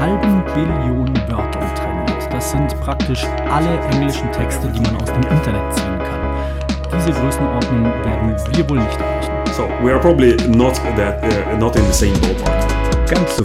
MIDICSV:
0, 0, Header, 1, 8, 480
1, 0, Start_track
1, 0, Tempo, 461538
1, 720, Time_signature, 4, 2, 24, 8
1, 13931, End_track
2, 0, Start_track
2, 0, Title_t, "Analog synth pad"
2, 0, Program_c, 0, 89
2, 0, Note_on_c, 0, 75, 76
2, 4546, Note_off_c, 0, 75, 0
2, 4559, Note_on_c, 0, 75, 80
2, 12240, Note_on_c, 0, 71, 85
2, 12252, Note_off_c, 0, 75, 0
2, 13931, Note_off_c, 0, 71, 0
2, 13931, End_track
3, 0, Start_track
3, 0, Title_t, "Ambient pad"
3, 0, Program_c, 1, 92
3, 0, Note_on_c, 1, 64, 91
3, 0, Note_on_c, 1, 71, 70
3, 0, Note_on_c, 1, 73, 88
3, 0, Note_on_c, 1, 80, 77
3, 1128, Note_on_c, 1, 75, 87
3, 1196, Note_on_c, 1, 68, 71
3, 1254, Note_on_c, 1, 78, 85
3, 1701, Note_off_c, 1, 73, 0
3, 2284, Note_off_c, 1, 80, 0
3, 2285, Note_off_c, 1, 71, 0
3, 5187, Note_on_c, 1, 71, 75
3, 5438, Note_on_c, 1, 73, 85
3, 5771, Note_off_c, 1, 75, 0
3, 5885, Note_off_c, 1, 68, 0
3, 6124, Note_off_c, 1, 78, 0
3, 6302, Note_on_c, 1, 80, 78
3, 8977, Note_on_c, 1, 68, 79
3, 9502, Note_off_c, 1, 80, 0
3, 9576, Note_off_c, 1, 73, 0
3, 9655, Note_on_c, 1, 75, 79
3, 9764, Note_off_c, 1, 71, 0
3, 10143, Note_on_c, 1, 78, 91
3, 12240, Note_off_c, 1, 64, 0
3, 12240, Note_off_c, 1, 68, 0
3, 12240, Note_off_c, 1, 75, 0
3, 12240, Note_off_c, 1, 78, 0
3, 13931, End_track
4, 0, Start_track
4, 0, Title_t, "FM electric piano"
4, 0, Program_c, 2, 5
4, 12239, Note_on_c, 2, 73, 91
4, 12428, Note_off_c, 2, 73, 0
4, 12960, Note_on_c, 2, 76, 91
4, 13148, Note_off_c, 2, 76, 0
4, 13679, Note_on_c, 2, 73, 90
4, 13867, Note_off_c, 2, 73, 0
4, 13931, End_track
5, 0, Start_track
5, 0, Title_t, "Grand piano"
5, 0, Program_c, 3, 0
5, 0, Note_on_c, 3, 61, 66
5, 0, Note_on_c, 3, 64, 61
5, 0, Note_on_c, 3, 68, 59
5, 0, Note_on_c, 3, 71, 74
5, 220, Note_off_c, 3, 61, 0
5, 220, Note_off_c, 3, 64, 0
5, 220, Note_off_c, 3, 68, 0
5, 220, Note_off_c, 3, 71, 0
5, 239, Note_on_c, 3, 61, 77
5, 240, Note_on_c, 3, 64, 71
5, 240, Note_on_c, 3, 68, 71
5, 240, Note_on_c, 3, 71, 85
5, 398, Note_off_c, 3, 61, 0
5, 398, Note_off_c, 3, 64, 0
5, 398, Note_off_c, 3, 68, 0
5, 398, Note_off_c, 3, 71, 0
5, 479, Note_on_c, 3, 61, 73
5, 479, Note_on_c, 3, 64, 68
5, 479, Note_on_c, 3, 68, 68
5, 479, Note_on_c, 3, 71, 80
5, 699, Note_off_c, 3, 61, 0
5, 699, Note_off_c, 3, 64, 0
5, 699, Note_off_c, 3, 68, 0
5, 699, Note_off_c, 3, 71, 0
5, 719, Note_on_c, 3, 63, 68
5, 719, Note_on_c, 3, 64, 62
5, 719, Note_on_c, 3, 66, 62
5, 720, Note_on_c, 3, 68, 74
5, 878, Note_off_c, 3, 63, 0
5, 878, Note_off_c, 3, 64, 0
5, 878, Note_off_c, 3, 66, 0
5, 878, Note_off_c, 3, 68, 0
5, 1439, Note_on_c, 3, 63, 73
5, 1439, Note_on_c, 3, 64, 69
5, 1439, Note_on_c, 3, 66, 70
5, 1440, Note_on_c, 3, 68, 80
5, 1649, Note_off_c, 3, 63, 0
5, 1649, Note_off_c, 3, 64, 0
5, 1649, Note_off_c, 3, 66, 0
5, 1649, Note_off_c, 3, 68, 0
5, 1679, Note_on_c, 3, 63, 83
5, 1679, Note_on_c, 3, 64, 77
5, 1679, Note_on_c, 3, 66, 75
5, 1679, Note_on_c, 3, 68, 92
5, 1899, Note_off_c, 3, 63, 0
5, 1899, Note_off_c, 3, 64, 0
5, 1899, Note_off_c, 3, 66, 0
5, 1899, Note_off_c, 3, 68, 0
5, 1920, Note_on_c, 3, 64, 61
5, 1920, Note_on_c, 3, 66, 61
5, 1921, Note_on_c, 3, 63, 68
5, 1921, Note_on_c, 3, 68, 71
5, 2140, Note_off_c, 3, 63, 0
5, 2140, Note_off_c, 3, 64, 0
5, 2140, Note_off_c, 3, 66, 0
5, 2140, Note_off_c, 3, 68, 0
5, 2159, Note_on_c, 3, 66, 70
5, 2159, Note_on_c, 3, 68, 85
5, 2160, Note_on_c, 3, 63, 75
5, 2160, Note_on_c, 3, 64, 72
5, 2318, Note_off_c, 3, 63, 0
5, 2318, Note_off_c, 3, 64, 0
5, 2318, Note_off_c, 3, 66, 0
5, 2318, Note_off_c, 3, 68, 0
5, 2399, Note_on_c, 3, 63, 77
5, 2399, Note_on_c, 3, 64, 68
5, 2399, Note_on_c, 3, 66, 68
5, 2399, Note_on_c, 3, 68, 83
5, 2619, Note_off_c, 3, 64, 0
5, 2620, Note_off_c, 3, 63, 0
5, 2620, Note_off_c, 3, 66, 0
5, 2620, Note_off_c, 3, 68, 0
5, 2640, Note_on_c, 3, 63, 67
5, 2640, Note_on_c, 3, 64, 62
5, 2640, Note_on_c, 3, 66, 62
5, 2640, Note_on_c, 3, 68, 72
5, 2798, Note_off_c, 3, 63, 0
5, 2798, Note_off_c, 3, 64, 0
5, 2798, Note_off_c, 3, 66, 0
5, 2798, Note_off_c, 3, 68, 0
5, 3359, Note_on_c, 3, 63, 72
5, 3359, Note_on_c, 3, 64, 68
5, 3359, Note_on_c, 3, 66, 66
5, 3359, Note_on_c, 3, 68, 80
5, 3569, Note_off_c, 3, 63, 0
5, 3569, Note_off_c, 3, 64, 0
5, 3569, Note_off_c, 3, 66, 0
5, 3569, Note_off_c, 3, 68, 0
5, 3599, Note_on_c, 3, 63, 85
5, 3599, Note_on_c, 3, 64, 76
5, 3599, Note_on_c, 3, 66, 76
5, 3599, Note_on_c, 3, 68, 90
5, 3819, Note_off_c, 3, 63, 0
5, 3819, Note_off_c, 3, 64, 0
5, 3819, Note_off_c, 3, 66, 0
5, 3819, Note_off_c, 3, 68, 0
5, 3839, Note_on_c, 3, 63, 65
5, 3839, Note_on_c, 3, 64, 60
5, 3839, Note_on_c, 3, 66, 60
5, 3840, Note_on_c, 3, 68, 73
5, 4059, Note_off_c, 3, 64, 0
5, 4060, Note_off_c, 3, 63, 0
5, 4060, Note_off_c, 3, 66, 0
5, 4060, Note_off_c, 3, 68, 0
5, 4078, Note_on_c, 3, 66, 70
5, 4079, Note_on_c, 3, 63, 79
5, 4079, Note_on_c, 3, 64, 71
5, 4079, Note_on_c, 3, 68, 85
5, 4238, Note_off_c, 3, 63, 0
5, 4238, Note_off_c, 3, 64, 0
5, 4238, Note_off_c, 3, 66, 0
5, 4238, Note_off_c, 3, 68, 0
5, 4319, Note_on_c, 3, 63, 74
5, 4319, Note_on_c, 3, 64, 68
5, 4319, Note_on_c, 3, 66, 70
5, 4319, Note_on_c, 3, 68, 84
5, 4539, Note_off_c, 3, 63, 0
5, 4539, Note_off_c, 3, 64, 0
5, 4539, Note_off_c, 3, 66, 0
5, 4539, Note_off_c, 3, 68, 0
5, 4559, Note_on_c, 3, 61, 67
5, 4559, Note_on_c, 3, 64, 63
5, 4559, Note_on_c, 3, 68, 61
5, 4559, Note_on_c, 3, 71, 75
5, 4718, Note_off_c, 3, 61, 0
5, 4718, Note_off_c, 3, 64, 0
5, 4718, Note_off_c, 3, 68, 0
5, 4718, Note_off_c, 3, 71, 0
5, 5278, Note_on_c, 3, 61, 73
5, 5278, Note_on_c, 3, 64, 69
5, 5278, Note_on_c, 3, 68, 69
5, 5278, Note_on_c, 3, 71, 82
5, 5489, Note_off_c, 3, 61, 0
5, 5489, Note_off_c, 3, 64, 0
5, 5489, Note_off_c, 3, 68, 0
5, 5489, Note_off_c, 3, 71, 0
5, 5518, Note_on_c, 3, 61, 83
5, 5518, Note_on_c, 3, 64, 76
5, 5518, Note_on_c, 3, 68, 76
5, 5518, Note_on_c, 3, 71, 93
5, 5739, Note_off_c, 3, 61, 0
5, 5739, Note_off_c, 3, 64, 0
5, 5739, Note_off_c, 3, 68, 0
5, 5739, Note_off_c, 3, 71, 0
5, 5758, Note_on_c, 3, 71, 75
5, 5759, Note_on_c, 3, 61, 67
5, 5759, Note_on_c, 3, 64, 62
5, 5759, Note_on_c, 3, 68, 61
5, 5979, Note_off_c, 3, 61, 0
5, 5979, Note_off_c, 3, 64, 0
5, 5979, Note_off_c, 3, 68, 0
5, 5979, Note_off_c, 3, 71, 0
5, 5999, Note_on_c, 3, 61, 80
5, 5999, Note_on_c, 3, 64, 72
5, 5999, Note_on_c, 3, 68, 70
5, 5999, Note_on_c, 3, 71, 86
5, 6158, Note_off_c, 3, 61, 0
5, 6158, Note_off_c, 3, 64, 0
5, 6158, Note_off_c, 3, 68, 0
5, 6158, Note_off_c, 3, 71, 0
5, 6239, Note_on_c, 3, 61, 74
5, 6239, Note_on_c, 3, 64, 69
5, 6239, Note_on_c, 3, 68, 71
5, 6239, Note_on_c, 3, 71, 83
5, 6459, Note_off_c, 3, 64, 0
5, 6459, Note_off_c, 3, 68, 0
5, 6459, Note_off_c, 3, 71, 0
5, 6460, Note_off_c, 3, 61, 0
5, 6480, Note_on_c, 3, 61, 68
5, 6480, Note_on_c, 3, 64, 64
5, 6480, Note_on_c, 3, 68, 62
5, 6480, Note_on_c, 3, 71, 74
5, 6638, Note_off_c, 3, 61, 0
5, 6638, Note_off_c, 3, 64, 0
5, 6638, Note_off_c, 3, 68, 0
5, 6638, Note_off_c, 3, 71, 0
5, 7200, Note_on_c, 3, 61, 76
5, 7200, Note_on_c, 3, 64, 68
5, 7200, Note_on_c, 3, 68, 68
5, 7200, Note_on_c, 3, 71, 82
5, 7409, Note_off_c, 3, 61, 0
5, 7409, Note_off_c, 3, 64, 0
5, 7409, Note_off_c, 3, 68, 0
5, 7409, Note_off_c, 3, 71, 0
5, 7440, Note_on_c, 3, 61, 87
5, 7440, Note_on_c, 3, 64, 78
5, 7440, Note_on_c, 3, 68, 77
5, 7440, Note_on_c, 3, 71, 92
5, 7660, Note_off_c, 3, 61, 0
5, 7660, Note_off_c, 3, 64, 0
5, 7660, Note_off_c, 3, 68, 0
5, 7660, Note_off_c, 3, 71, 0
5, 7680, Note_on_c, 3, 61, 67
5, 7680, Note_on_c, 3, 64, 61
5, 7680, Note_on_c, 3, 68, 63
5, 7680, Note_on_c, 3, 71, 74
5, 7900, Note_off_c, 3, 61, 0
5, 7900, Note_off_c, 3, 64, 0
5, 7900, Note_off_c, 3, 68, 0
5, 7900, Note_off_c, 3, 71, 0
5, 7920, Note_on_c, 3, 61, 79
5, 7920, Note_on_c, 3, 64, 73
5, 7920, Note_on_c, 3, 68, 73
5, 7920, Note_on_c, 3, 71, 86
5, 8078, Note_off_c, 3, 61, 0
5, 8078, Note_off_c, 3, 68, 0
5, 8078, Note_off_c, 3, 71, 0
5, 8079, Note_off_c, 3, 64, 0
5, 8160, Note_on_c, 3, 61, 76
5, 8160, Note_on_c, 3, 64, 69
5, 8160, Note_on_c, 3, 68, 70
5, 8160, Note_on_c, 3, 71, 86
5, 8380, Note_off_c, 3, 61, 0
5, 8380, Note_off_c, 3, 64, 0
5, 8380, Note_off_c, 3, 68, 0
5, 8380, Note_off_c, 3, 71, 0
5, 8400, Note_on_c, 3, 63, 69
5, 8400, Note_on_c, 3, 64, 65
5, 8400, Note_on_c, 3, 66, 63
5, 8400, Note_on_c, 3, 68, 75
5, 8558, Note_off_c, 3, 63, 0
5, 8558, Note_off_c, 3, 64, 0
5, 8558, Note_off_c, 3, 66, 0
5, 8558, Note_off_c, 3, 68, 0
5, 9120, Note_on_c, 3, 63, 76
5, 9120, Note_on_c, 3, 64, 70
5, 9120, Note_on_c, 3, 66, 71
5, 9120, Note_on_c, 3, 68, 85
5, 9329, Note_off_c, 3, 63, 0
5, 9329, Note_off_c, 3, 64, 0
5, 9329, Note_off_c, 3, 66, 0
5, 9330, Note_off_c, 3, 68, 0
5, 9360, Note_on_c, 3, 63, 87
5, 9360, Note_on_c, 3, 64, 80
5, 9360, Note_on_c, 3, 66, 78
5, 9361, Note_on_c, 3, 68, 95
5, 9580, Note_off_c, 3, 63, 0
5, 9580, Note_off_c, 3, 64, 0
5, 9580, Note_off_c, 3, 66, 0
5, 9580, Note_off_c, 3, 68, 0
5, 9600, Note_on_c, 3, 63, 68
5, 9600, Note_on_c, 3, 66, 62
5, 9601, Note_on_c, 3, 64, 63
5, 9601, Note_on_c, 3, 68, 75
5, 9820, Note_off_c, 3, 63, 0
5, 9820, Note_off_c, 3, 64, 0
5, 9820, Note_off_c, 3, 66, 0
5, 9820, Note_off_c, 3, 68, 0
5, 9840, Note_on_c, 3, 63, 79
5, 9841, Note_on_c, 3, 64, 73
5, 9841, Note_on_c, 3, 66, 71
5, 9841, Note_on_c, 3, 68, 87
5, 9999, Note_off_c, 3, 63, 0
5, 9999, Note_off_c, 3, 64, 0
5, 9999, Note_off_c, 3, 66, 0
5, 9999, Note_off_c, 3, 68, 0
5, 10081, Note_on_c, 3, 63, 75
5, 10081, Note_on_c, 3, 64, 71
5, 10081, Note_on_c, 3, 66, 68
5, 10081, Note_on_c, 3, 68, 86
5, 10300, Note_off_c, 3, 63, 0
5, 10300, Note_off_c, 3, 64, 0
5, 10300, Note_off_c, 3, 66, 0
5, 10300, Note_off_c, 3, 68, 0
5, 10320, Note_on_c, 3, 66, 62
5, 10320, Note_on_c, 3, 68, 76
5, 10321, Note_on_c, 3, 63, 69
5, 10321, Note_on_c, 3, 64, 63
5, 10479, Note_off_c, 3, 63, 0
5, 10479, Note_off_c, 3, 64, 0
5, 10479, Note_off_c, 3, 66, 0
5, 10479, Note_off_c, 3, 68, 0
5, 11040, Note_on_c, 3, 63, 76
5, 11040, Note_on_c, 3, 64, 71
5, 11040, Note_on_c, 3, 66, 69
5, 11040, Note_on_c, 3, 68, 83
5, 11249, Note_off_c, 3, 63, 0
5, 11249, Note_off_c, 3, 66, 0
5, 11249, Note_off_c, 3, 68, 0
5, 11250, Note_off_c, 3, 64, 0
5, 11279, Note_on_c, 3, 63, 85
5, 11279, Note_on_c, 3, 64, 80
5, 11279, Note_on_c, 3, 66, 79
5, 11279, Note_on_c, 3, 68, 93
5, 11499, Note_off_c, 3, 64, 0
5, 11499, Note_off_c, 3, 66, 0
5, 11499, Note_off_c, 3, 68, 0
5, 11500, Note_off_c, 3, 63, 0
5, 11676, Note_on_c, 3, 64, 78
5, 11676, Note_on_c, 3, 66, 78
5, 11677, Note_on_c, 3, 63, 88
5, 11677, Note_on_c, 3, 68, 97
5, 11744, Note_off_c, 3, 63, 0
5, 11744, Note_off_c, 3, 64, 0
5, 11744, Note_off_c, 3, 66, 0
5, 11744, Note_off_c, 3, 68, 0
5, 11759, Note_on_c, 3, 66, 71
5, 11759, Note_on_c, 3, 68, 84
5, 11760, Note_on_c, 3, 63, 77
5, 11760, Note_on_c, 3, 64, 73
5, 11893, Note_off_c, 3, 63, 0
5, 11893, Note_off_c, 3, 64, 0
5, 11893, Note_off_c, 3, 66, 0
5, 11893, Note_off_c, 3, 68, 0
5, 11917, Note_on_c, 3, 63, 72
5, 11917, Note_on_c, 3, 66, 67
5, 11917, Note_on_c, 3, 68, 81
5, 11918, Note_on_c, 3, 64, 66
5, 12003, Note_off_c, 3, 63, 0
5, 12003, Note_off_c, 3, 66, 0
5, 12003, Note_off_c, 3, 68, 0
5, 12004, Note_off_c, 3, 64, 0
5, 12240, Note_on_c, 3, 61, 76
5, 12240, Note_on_c, 3, 64, 70
5, 12240, Note_on_c, 3, 68, 69
5, 12240, Note_on_c, 3, 71, 86
5, 12398, Note_off_c, 3, 61, 0
5, 12398, Note_off_c, 3, 68, 0
5, 12398, Note_off_c, 3, 71, 0
5, 12399, Note_off_c, 3, 64, 0
5, 12960, Note_on_c, 3, 61, 83
5, 12960, Note_on_c, 3, 64, 76
5, 12960, Note_on_c, 3, 68, 77
5, 12960, Note_on_c, 3, 71, 94
5, 13169, Note_off_c, 3, 64, 0
5, 13169, Note_off_c, 3, 71, 0
5, 13170, Note_off_c, 3, 61, 0
5, 13170, Note_off_c, 3, 68, 0
5, 13200, Note_on_c, 3, 61, 93
5, 13200, Note_on_c, 3, 64, 86
5, 13200, Note_on_c, 3, 68, 86
5, 13200, Note_on_c, 3, 71, 104
5, 13420, Note_off_c, 3, 61, 0
5, 13420, Note_off_c, 3, 64, 0
5, 13420, Note_off_c, 3, 68, 0
5, 13420, Note_off_c, 3, 71, 0
5, 13439, Note_on_c, 3, 61, 73
5, 13439, Note_on_c, 3, 64, 70
5, 13439, Note_on_c, 3, 71, 82
5, 13440, Note_on_c, 3, 68, 69
5, 13659, Note_off_c, 3, 61, 0
5, 13659, Note_off_c, 3, 71, 0
5, 13660, Note_off_c, 3, 64, 0
5, 13660, Note_off_c, 3, 68, 0
5, 13679, Note_on_c, 3, 61, 86
5, 13679, Note_on_c, 3, 64, 84
5, 13679, Note_on_c, 3, 68, 81
5, 13679, Note_on_c, 3, 71, 97
5, 13838, Note_off_c, 3, 61, 0
5, 13838, Note_off_c, 3, 64, 0
5, 13838, Note_off_c, 3, 68, 0
5, 13838, Note_off_c, 3, 71, 0
5, 13931, End_track
6, 0, Start_track
6, 0, Title_t, "FM bass"
6, 0, Program_c, 4, 39
6, 0, Note_on_c, 4, 37, 83
6, 702, Note_off_c, 4, 37, 0
6, 719, Note_on_c, 4, 37, 84
6, 2622, Note_off_c, 4, 37, 0
6, 2639, Note_on_c, 4, 37, 86
6, 4543, Note_off_c, 4, 37, 0
6, 4558, Note_on_c, 4, 37, 87
6, 6462, Note_off_c, 4, 37, 0
6, 6479, Note_on_c, 4, 37, 87
6, 8383, Note_off_c, 4, 37, 0
6, 8401, Note_on_c, 4, 37, 84
6, 10304, Note_off_c, 4, 37, 0
6, 10321, Note_on_c, 4, 37, 90
6, 12223, Note_off_c, 4, 37, 0
6, 12240, Note_on_c, 4, 37, 101
6, 12440, Note_off_c, 4, 37, 0
6, 12480, Note_on_c, 4, 37, 88
6, 12600, Note_off_c, 4, 37, 0
6, 12636, Note_on_c, 4, 40, 82
6, 12700, Note_off_c, 4, 40, 0
6, 12959, Note_on_c, 4, 32, 94
6, 13408, Note_off_c, 4, 32, 0
6, 13439, Note_on_c, 4, 35, 96
6, 13559, Note_off_c, 4, 35, 0
6, 13931, End_track
7, 0, Start_track
7, 0, Title_t, "Downlifter"
7, 0, Program_c, 5, 103
7, 12240, Note_on_c, 5, 60, 74
7, 13931, Note_off_c, 5, 60, 0
7, 13931, End_track
8, 0, Start_track
8, 0, Title_t, "Drums"
8, 238, Note_on_c, 9, 38, 108
8, 342, Note_off_c, 9, 38, 0
8, 1115, Note_on_c, 9, 26, 29
8, 1198, Note_on_c, 9, 38, 109
8, 1219, Note_off_c, 9, 26, 0
8, 1302, Note_off_c, 9, 38, 0
8, 1355, Note_on_c, 9, 26, 29
8, 1459, Note_off_c, 9, 26, 0
8, 1595, Note_on_c, 9, 26, 28
8, 1699, Note_off_c, 9, 26, 0
8, 2158, Note_on_c, 9, 38, 111
8, 2262, Note_off_c, 9, 38, 0
8, 3036, Note_on_c, 9, 26, 28
8, 3119, Note_on_c, 9, 38, 105
8, 3140, Note_off_c, 9, 26, 0
8, 3223, Note_off_c, 9, 38, 0
8, 3276, Note_on_c, 9, 26, 28
8, 3380, Note_off_c, 9, 26, 0
8, 3516, Note_on_c, 9, 26, 27
8, 3620, Note_off_c, 9, 26, 0
8, 4078, Note_on_c, 9, 38, 112
8, 4182, Note_off_c, 9, 38, 0
8, 4956, Note_on_c, 9, 26, 27
8, 5038, Note_on_c, 9, 38, 103
8, 5060, Note_off_c, 9, 26, 0
8, 5142, Note_off_c, 9, 38, 0
8, 5196, Note_on_c, 9, 26, 27
8, 5300, Note_off_c, 9, 26, 0
8, 5436, Note_on_c, 9, 26, 26
8, 5540, Note_off_c, 9, 26, 0
8, 5999, Note_on_c, 9, 38, 106
8, 6103, Note_off_c, 9, 38, 0
8, 6877, Note_on_c, 9, 26, 27
8, 6959, Note_on_c, 9, 38, 105
8, 6981, Note_off_c, 9, 26, 0
8, 7063, Note_off_c, 9, 38, 0
8, 7116, Note_on_c, 9, 26, 27
8, 7220, Note_off_c, 9, 26, 0
8, 7356, Note_on_c, 9, 26, 26
8, 7460, Note_off_c, 9, 26, 0
8, 7920, Note_on_c, 9, 38, 105
8, 8024, Note_off_c, 9, 38, 0
8, 8797, Note_on_c, 9, 26, 29
8, 8880, Note_on_c, 9, 38, 102
8, 8901, Note_off_c, 9, 26, 0
8, 8984, Note_off_c, 9, 38, 0
8, 9038, Note_on_c, 9, 26, 28
8, 9142, Note_off_c, 9, 26, 0
8, 9278, Note_on_c, 9, 26, 27
8, 9382, Note_off_c, 9, 26, 0
8, 9841, Note_on_c, 9, 38, 104
8, 9945, Note_off_c, 9, 38, 0
8, 10717, Note_on_c, 9, 26, 29
8, 10800, Note_on_c, 9, 38, 104
8, 10821, Note_off_c, 9, 26, 0
8, 10904, Note_off_c, 9, 38, 0
8, 10957, Note_on_c, 9, 26, 29
8, 11061, Note_off_c, 9, 26, 0
8, 11197, Note_on_c, 9, 26, 29
8, 11301, Note_off_c, 9, 26, 0
8, 11759, Note_on_c, 9, 38, 108
8, 11863, Note_off_c, 9, 38, 0
8, 12239, Note_on_c, 9, 42, 65
8, 12239, Note_on_c, 9, 49, 103
8, 12239, Note_on_c, 9, 69, 50
8, 12240, Note_on_c, 9, 36, 119
8, 12343, Note_off_c, 9, 42, 0
8, 12343, Note_off_c, 9, 49, 0
8, 12343, Note_off_c, 9, 69, 0
8, 12344, Note_off_c, 9, 36, 0
8, 12397, Note_on_c, 9, 69, 31
8, 12479, Note_on_c, 9, 42, 110
8, 12501, Note_off_c, 9, 69, 0
8, 12583, Note_off_c, 9, 42, 0
8, 12636, Note_on_c, 9, 42, 68
8, 12636, Note_on_c, 9, 69, 61
8, 12637, Note_on_c, 9, 36, 102
8, 12720, Note_off_c, 9, 42, 0
8, 12720, Note_off_c, 9, 69, 0
8, 12720, Note_on_c, 9, 38, 117
8, 12720, Note_on_c, 9, 42, 67
8, 12720, Note_on_c, 9, 69, 51
8, 12741, Note_off_c, 9, 36, 0
8, 12824, Note_off_c, 9, 38, 0
8, 12824, Note_off_c, 9, 42, 0
8, 12824, Note_off_c, 9, 69, 0
8, 12876, Note_on_c, 9, 69, 31
8, 12959, Note_on_c, 9, 42, 111
8, 12980, Note_off_c, 9, 69, 0
8, 13063, Note_off_c, 9, 42, 0
8, 13116, Note_on_c, 9, 69, 59
8, 13200, Note_off_c, 9, 69, 0
8, 13200, Note_on_c, 9, 42, 69
8, 13200, Note_on_c, 9, 69, 52
8, 13304, Note_off_c, 9, 42, 0
8, 13304, Note_off_c, 9, 69, 0
8, 13356, Note_on_c, 9, 69, 29
8, 13439, Note_on_c, 9, 36, 104
8, 13440, Note_on_c, 9, 42, 108
8, 13460, Note_off_c, 9, 69, 0
8, 13543, Note_off_c, 9, 36, 0
8, 13544, Note_off_c, 9, 42, 0
8, 13596, Note_on_c, 9, 42, 65
8, 13596, Note_on_c, 9, 69, 59
8, 13680, Note_off_c, 9, 69, 0
8, 13680, Note_on_c, 9, 38, 123
8, 13680, Note_on_c, 9, 69, 51
8, 13700, Note_off_c, 9, 42, 0
8, 13784, Note_off_c, 9, 38, 0
8, 13784, Note_off_c, 9, 69, 0
8, 13836, Note_on_c, 9, 26, 56
8, 13836, Note_on_c, 9, 42, 37
8, 13836, Note_on_c, 9, 69, 31
8, 13931, Note_off_c, 9, 26, 0
8, 13931, Note_off_c, 9, 42, 0
8, 13931, Note_off_c, 9, 69, 0
8, 13931, End_track
0, 0, End_of_file